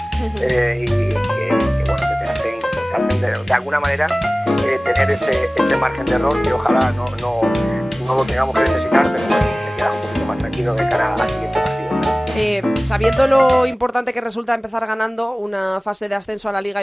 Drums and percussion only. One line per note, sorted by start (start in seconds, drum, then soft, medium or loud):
0.12 kick soft
0.12 hi-hat pedal medium
0.12 ride medium
0.37 ride soft
0.49 kick soft
0.49 ride medium
0.87 kick soft
0.87 hi-hat pedal medium
0.87 ride medium
1.11 ride soft
1.24 kick soft
1.24 ride medium
1.60 kick soft
1.60 hi-hat pedal soft
1.60 ride medium
1.85 ride soft
1.98 kick soft
1.98 ride medium
2.24 snare soft
2.35 kick soft
2.35 hi-hat pedal soft
2.35 ride medium
2.61 ride soft
2.72 kick soft
2.72 ride medium
3.10 kick soft
3.10 hi-hat pedal medium
3.10 ride medium
3.35 ride soft
3.47 kick soft
3.47 ride medium
3.84 kick soft
3.84 hi-hat pedal medium
3.84 ride medium
4.08 ride soft
4.21 kick soft
4.21 ride medium
4.46 snare soft
4.58 kick soft
4.58 hi-hat pedal medium
4.58 ride medium
4.95 kick soft
4.95 ride medium
5.08 snare soft
5.21 snare soft
5.32 kick soft
5.32 hi-hat pedal medium
5.32 ride medium
5.57 ride soft
5.70 kick soft
5.70 ride medium
6.07 kick soft
6.07 hi-hat pedal medium
6.07 ride medium
6.30 ride soft
6.44 kick soft
6.44 ride medium
6.81 kick soft
6.81 hi-hat pedal medium
6.81 ride medium
7.07 ride soft
7.18 kick soft
7.18 ride medium
7.55 kick soft
7.55 hi-hat pedal medium
7.55 ride medium
7.91 kick soft
7.91 ride medium
8.04 snare soft
8.17 snare medium
8.28 kick soft
8.28 hi-hat pedal medium
8.28 ride medium
8.54 snare soft
8.66 kick soft
8.66 ride medium
9.04 hi-hat pedal medium
9.16 snare medium
9.29 snare medium
9.41 kick medium
9.41 crash medium
9.78 kick soft
9.78 hi-hat pedal soft
9.78 ride medium
9.90 snare soft
10.03 snare soft
10.03 ride soft
10.15 kick soft
10.15 ride medium
10.40 kick soft
10.53 kick soft
10.53 hi-hat pedal medium
10.53 ride medium
10.78 ride soft
10.91 kick soft
10.91 ride medium
11.16 snare medium
11.28 kick soft
11.28 hi-hat pedal medium
11.28 ride medium
11.53 ride soft
11.65 kick soft
11.65 ride medium
12.02 kick soft
12.02 hi-hat pedal medium
12.02 ride medium
12.27 snare medium
12.27 ride medium
12.39 kick soft
12.39 ride medium
12.76 kick soft
12.76 hi-hat pedal medium
12.76 ride medium
13.12 kick soft
13.12 ride medium
13.49 kick soft
13.49 hi-hat pedal medium
13.49 ride medium